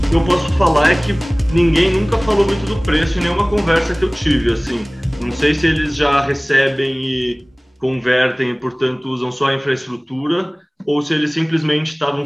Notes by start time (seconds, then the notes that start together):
Already playing: F1 C#4 D#4 G#4 C5
0.03 snare
0.12 kick, ride
0.21 C2
0.30 snare, ride
0.40 ride
0.48 kick, ride
0.67 A#1, ride
0.76 snare
0.85 A#1, snare, ride
0.94 snare
1.03 ride
1.21 snare, ride
1.31 kick
1.39 A#1 A#4, kick, ride
1.49 ride
1.58 kick, ride
1.76 snare, ride
1.85 snare
1.94 ride
2.12 kick, ride
2.22 snare
2.30 snare, ride
2.40 snare
2.48 snare, ride
2.67 snare, ride
2.76 F1, kick
2.85 kick, ride
2.94 snare
3.03 kick, ride
3.12 C2
3.21 snare, ride
3.31 ride
3.39 kick, ride
3.58 A#1, snare, ride
3.67 snare
3.76 A#1, snare, ride
3.85 snare
3.94 ride
4.13 snare, ride
4.22 kick
4.30 C2 C4 F#4 A#4, kick, ride
4.40 ride
4.49 kick, ride
4.67 snare, ride
4.76 snare
4.85 ride
5.03 kick, ride
5.13 snare
5.22 ride
5.31 snare
5.40 snare, ride
5.58 snare, ride
5.67 F#1, kick
5.76 kick, ride
5.85 snare
5.94 kick, ride
6.04 C#2
6.12 snare, ride
6.22 ride
6.31 kick, ride
6.49 C2, ride
6.58 snare
6.67 C2, snare, ride
6.76 snare
6.85 ride
7.03 snare, ride
7.12 kick
7.21 C2 G#4, kick, ride
7.31 ride
7.39 kick, ride
7.58 snare, ride
7.67 snare
7.76 ride
7.94 kick, ride
8.03 snare
8.12 snare, ride
8.21 snare, ride
8.30 snare, ride
8.39 snare, ride
8.48 snare, ride
8.57 F#1, kick
8.66 kick, ride
8.76 snare
8.84 kick, ride
8.94 C#2
9.02 snare, ride
9.12 ride
9.21 kick, ride
9.30 ride
9.39 C2, snare, ride
9.48 snare, ride
9.57 G#2, snare, ride
9.66 snare, ride
9.75 snare, ride
9.84 snare, ride
9.93 kick, ride